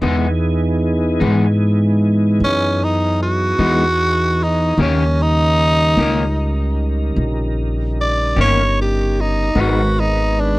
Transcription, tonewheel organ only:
0.02 4.75 E3 medium
0.02 4.75 B3 medium
0.02 4.75 D#4 medium
0.02 4.75 G#4 medium
4.77 9.51 C#3 medium
4.77 9.50 G3 medium
4.77 9.51 D#4 medium
4.77 9.50 A#4 medium
9.55 10.59 D#3 medium
9.55 10.59 G#3 medium
9.55 10.59 B3 medium
9.55 10.59 B4 medium

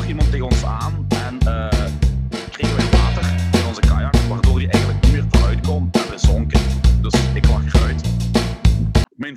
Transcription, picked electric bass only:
0.00 0.14 A1 medium
0.21 0.44 A#1 medium
0.51 0.74 C2 medium
0.81 1.28 G1 medium
1.42 1.65 D#2 medium
1.72 1.95 D2 medium
2.02 2.26 C2 medium
2.48 muted picked electric bass stroke soft
2.62 2.86 A1 medium
2.93 3.16 A#1 loud
3.22 3.69 F2 medium
3.83 4.06 D2 medium
4.14 4.37 A#2 loud
4.44 4.67 F2 medium
4.73 4.96 G1 medium
5.03 5.27 A1 medium
5.34 5.57 A#1 loud
5.64 5.87 F2 medium
6.09 muted picked electric bass stroke soft
6.24 6.47 D2 loud
6.54 6.78 C2 loud
6.84 7.08 A#1 medium
7.14 7.38 C2 medium
7.44 7.67 D2 medium
7.75 7.98 D#2 loud
8.05 8.51 A#1 medium
8.65 8.88 A1 loud
8.96 9.04 G1 loud

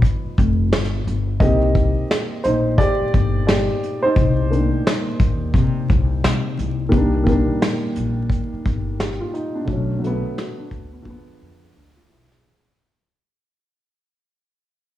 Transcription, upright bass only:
0.25 muted upright bass stroke soft
0.39 0.72 F1 loud
0.72 1.04 G1 medium
1.07 1.39 G1 medium
1.41 1.93 C2 loud
2.45 2.77 A#1 medium
3.01 muted upright bass stroke soft
3.15 3.66 G1 medium
4.17 4.69 C2 loud
5.20 5.52 D#2 medium
5.54 5.87 C3 loud
5.90 6.22 C2 medium
6.25 6.56 C3 loud
6.59 6.90 C2 medium
6.93 7.44 C2 medium
7.97 8.28 A#1 medium
8.53 muted upright bass stroke soft
8.66 9.17 G1 medium
9.68 10.20 B1 medium
10.72 11.04 D2 medium
11.06 11.26 E2 medium
11.28 muted upright bass stroke soft
11.42 11.73 F2 medium
11.76 12.08 D2 medium
12.11 12.42 B1 medium

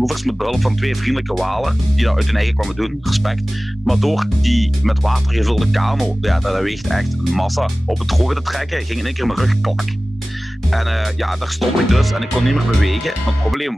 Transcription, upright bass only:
0.00 0.49 G#1 medium
0.53 1.47 G#1 medium
1.51 1.64 B1 medium
1.65 1.78 D2 medium
1.79 2.60 C#2 medium
2.64 3.03 B1 medium
3.05 3.86 G#1 medium
3.89 4.29 G#2 medium
4.31 5.54 C#2 medium
5.58 6.65 G#1 medium
6.70 6.84 F#1 medium
6.85 8.07 E1 medium
8.11 9.19 D#2 medium
9.23 9.37 G1 medium
9.37 10.60 G#1 medium
10.63 11.71 D#2 medium
11.75 11.89 G1 medium
11.89 12.15 G#1 medium
12.17 muted upright bass stroke soft
12.31 12.72 A#1 medium
12.74 12.99 D#2 medium
13.01 muted upright bass stroke soft
13.16 13.54 C#2 medium

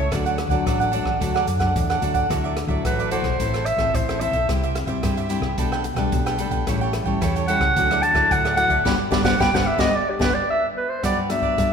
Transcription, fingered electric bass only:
0.12 0.47 D2 loud
0.49 0.62 D2 medium
0.66 1.01 A1 medium
1.03 1.17 A1 medium
1.21 1.45 D2 medium
1.47 1.73 F#2 medium
1.76 2.00 E2 medium
2.02 2.27 D2 medium
2.30 2.65 D2 loud
2.67 2.81 D2 medium
2.85 3.20 A1 medium
3.22 3.35 B1 medium
3.40 3.75 A1 medium
3.76 3.90 A1 medium
3.95 4.29 A1 medium
4.31 4.45 B1 medium
4.49 4.84 C2 loud
4.86 4.99 C2 medium
5.03 5.38 G2 medium
5.40 5.54 C2 medium
5.58 5.93 B1 medium
5.95 6.08 B1 medium
6.12 6.47 B1 medium
6.49 6.63 B1 medium
6.67 7.02 A1 loud
7.04 7.17 A1 medium
7.22 7.57 E2 medium
7.59 7.72 C#2 medium
7.77 8.11 D2 medium
8.13 8.27 D2 medium
8.31 8.66 D2 medium
8.68 8.81 D2 medium
8.86 8.96 G1 medium
9.11 9.22 G1 medium
9.22 9.34 G1 medium
9.40 9.50 G1 medium
9.55 9.65 G1 medium
9.77 9.89 G1 loud
10.20 10.31 G1 loud
11.04 11.50 G2 medium
11.58 11.72 G2 medium

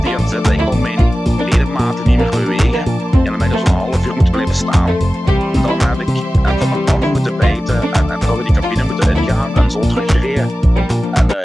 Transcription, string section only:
0.00 0.97 A4 medium
0.00 3.09 D5 medium
0.00 5.23 A5 medium
0.00 3.09 D6 loud
0.99 3.11 A#4 medium
3.13 5.25 A4 medium
3.13 7.38 C5 medium
3.13 7.38 C6 medium
5.28 7.40 G4 medium
5.28 7.40 E5 medium
7.42 9.54 A4 medium
7.42 11.35 D5 medium
7.42 11.35 A5 medium
7.42 11.35 D6 loud
9.56 11.35 A#4 medium

